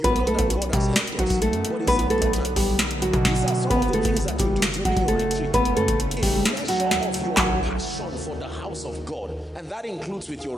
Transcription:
<<
  \new Staff \with { instrumentName = "Nylon-string guitar" } { \time 4/4 \key b \minor \tempo 4 = 131 <b b'>8 <a a'>8 r8 <g g'>8 r8 <fis fis'>8 <a a'>4 | <b b'>8 <a a'>8 r8 <g g'>8 r8 <fis fis'>4. | <b b'>8 <a a'>8 r8 <g g'>8 r8 <fis fis'>8 <a a'>4 | <b b'>8 <a a'>8 r8 <g g'>8 r8 <fis fis'>4. |
fis8 r2. r8 | }
  \new Staff \with { instrumentName = "Ambient pad" } { \clef bass \time 4/4 \key b \minor << { <d b>1~ | <d b>1 | <cis a>1~ | <cis a>1 |
r1 | } \\ { fis1 | e1 | fis1 | e1 |
r1 | } >> }
  \new Staff \with { instrumentName = "808-style bass" } { \clef bass \time 4/4 \key b \minor b,,8. b,,8. b,8 r8 b,,8. fis,16 r8 | b,,8. b,,8. b,,4~ b,,16 b,4~ b,16 | fis,,8 g,,16 fis,,8 cis,16 fis,,4 fis,,16 fis,,4~ fis,,16 | fis,,8 fis,16 fis,,8. fis,,8 r2 |
b,,4 r2. | }
  \new DrumStaff \with { instrumentName = "Drums" } \drummode { \time 4/4 <hh bd>16 hh16 hh16 <hh bd>16 hh16 hh16 <hh bd>8 <hh sn>16 hh16 <hh bd>16 <hh bd>16 hh16 hh16 hh8 | <hh bd>16 hh16 hh16 <hh bd>16 hh16 hh16 <hho bd>8 <hh sn>16 hh16 hh16 <hh bd>16 <hh bd sn>16 hh16 hh8 | <hh bd>16 hh16 hh16 <hh bd>16 hh16 hh16 <hh bd>8 <hh sn>16 hh16 <hh bd>16 <hh bd>16 hh16 hh16 hh8 | <hh bd>16 hh16 hh16 <hh bd>16 hh16 hh16 <hho bd>8 <hh sn>16 hh16 hh16 hh16 <hh sn>16 hh16 hh8 |
<hc bd sn>4 r4 r4 r4 | }
>>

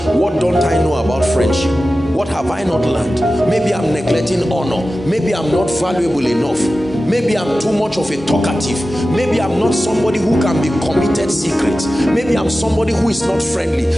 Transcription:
<<
  \new Staff \with { instrumentName = "Felt piano" } { \time 4/4 \key ees \major \tempo 4 = 89 << { ees''8. f''16 f''8. ees''16 c''4. r8 | ees''8. f''16 ees''4 d''4 r4 | f'4 ees'8 c'8 bes4. r8 | d'4. ees'8 f'4 c'8. r16 |
f'4 ees'8 c'8 bes4. r8 | } \\ { g'8. aes'16 bes'8. g'16 f'4. r8 | g'8. aes'16 g'4 f'4 r4 | bes2 <ees g>2 | <f aes>2 <aes c'>4 <f aes>4 |
c'2 <ees g>2 | } >> }
  \new Staff \with { instrumentName = "Felt piano" } { \clef bass \time 4/4 \key ees \major ees,8 bes,8 ees8 g8 f,8 c8 a8 c'8 | bes,8 g8 bes,8 g8 bes,8 f8 d'8 f8 | ees,8 g8 bes,8 g8 bes,8 g8 ees8 g8 | f,8 c8 f,8 c8 f,8 c8 f,8 c8 |
c,8 ees8 g,8 ees8 g,8 ees8 c8 ees8 | }
>>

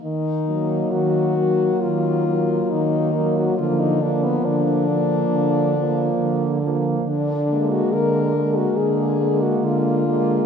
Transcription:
<<
  \new Staff \with { instrumentName = "French horn" } { \time 4/4 \key ees \minor \tempo 4 = 69 ees'4 ges'4 f'4 ees'8. ges'16 | f'16 ees'16 d'16 ces'16 d'2~ d'8. r16 | d'8. ges'16 bes'8. ges'16 aes'8. ges'16 f'4 | }
  \new Staff \with { instrumentName = "French horn" } { \time 4/4 \key ees \minor r8 bes4 bes4 bes4 bes8 | bes8 bes4 bes4 bes4 bes8 | r8 bes4 bes4 bes4 bes8 | }
  \new Staff \with { instrumentName = "French horn" } { \clef bass \time 4/4 \key ees \minor r8 ges4 ges4 ges4 ges8 | f8 f4 f4 f4 f8 | r8 aes4 aes4 aes4 aes8 | }
  \new Staff \with { instrumentName = "French horn" } { \clef bass \time 4/4 \key ees \minor ees4 ees4 ees4 ees4 | d4 d4 d4 d4 | d4 d4 d4 d4 | }
>>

